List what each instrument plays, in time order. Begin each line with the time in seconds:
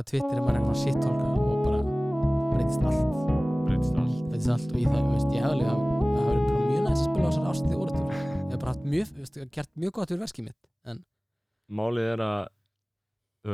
0.19 french horn C#4
0.47 fingered electric bass C#2, tine electric piano C#3 G#3 B3 E4
0.95 tine electric piano C#3 G#3 B3 D4, french horn E4, muted fingered electric bass stroke
1.02 tine electric piano D#5
1.24 muted fingered electric bass stroke
1.35 fingered electric bass B1, french horn G#4
1.64 fingered electric bass C#2
1.83 french horn F#4
2.12 french horn E4
2.23 fingered electric bass C#2
2.51 fingered electric bass A#1, tine electric piano C#3 G#3 B3 C#4
2.80 fingered electric bass B1, tine electric piano D#3 G#3 B3 F#4, french horn D#4
2.99 fingered electric bass B1
3.12 french horn C#4
3.28 fingered electric bass C#2, tine electric piano D#3 G#3 B3 F#4
3.41 french horn B3
3.68 fingered electric bass B1
3.97 fingered electric bass B2
4.26 muted fingered electric bass stroke
4.45 fingered electric bass B2
4.74 fingered electric bass B2
4.84 fingered electric bass C#2, tine electric piano C#3 G#3 B3 D#4, french horn C#4
4.92 tine electric piano E4
5.61 tine electric piano C#3 G#3 B3 D#4, french horn E4, muted fingered electric bass stroke
5.68 tine electric piano E4
5.90 muted fingered electric bass stroke
6.01 fingered electric bass C#2, french horn G#4
6.30 fingered electric bass B1
6.87 fingered electric bass C#2, french horn E4
7.16 fingered electric bass D#2, tine electric piano C#3 F#3 A#3 D#4, french horn D#4
7.45 french horn C#4
7.64 fingered electric bass D#2
7.93 fingered electric bass D#2, tine electric piano C#3 F#3 A#3 D#4
8.34 fingered electric bass F#2
8.64 fingered electric bass C#2
8.93 fingered electric bass D#2
9.10 fingered electric bass D#2
9.40 fingered electric bass D#2
9.51 fingered electric bass F#1, tine electric piano C#3 F#3 A#3 D#4
9.69 fingered electric bass C#2